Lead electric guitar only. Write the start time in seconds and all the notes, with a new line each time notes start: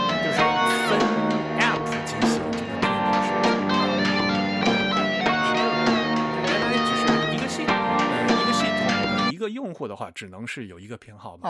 0.09 E5
0.38 F#5
3.44 A#4
3.70 C5
3.99 D5
4.29 F5
4.62 G5
4.92 E5
5.21 F#5
5.55 F5
5.99 D#5
6.45 D#5
8.30 D5
8.60 E5
8.89 F5
9.18 D5